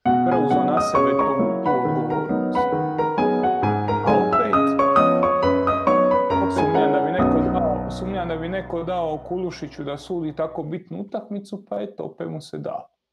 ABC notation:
X:1
M:4/4
L:1/8
Q:"Swing" 1/4=135
K:B
V:1 name="Upright piano"
[Ff] [Gg] [Ff] [dd'] [cc'] [cac']2 [Bfb]- | [Bfb] [Aa]2 [Bfb]2 [Aa] [Gg] [Ff] | [Gg] [Aa] [Gg] [ee'] [dd'] [cc'] [dd'] [cc'] | [Bb] [dd'] [cc'] [Bb] [Aa] [Gg] [Afa]2 |
[B,,,F,,F,B,DFd']8- | [B,,,F,,F,B,DFd']8 |]
V:2 name="Upright piano"
B,,2 [F,B,D]2 C,2 [F,A,E]2 | D,2 [F,B,D]2 D,2 [F,B,D]2 | G,,2 [F,^B,D]2 C,2 [^E,=B,C]2 | F,,2 [F,B,D]2 F,,2 [G,CE]2 |
z8 | z8 |]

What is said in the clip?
preuzeo na sebe tu, tu odgovornost. A Dobro. opet, Opet, sumnjam da bi neko dao, sumnjam da bi neko dao Kulušiću da sudi tako bitnu utakmicu, pa eto, opet mu se da.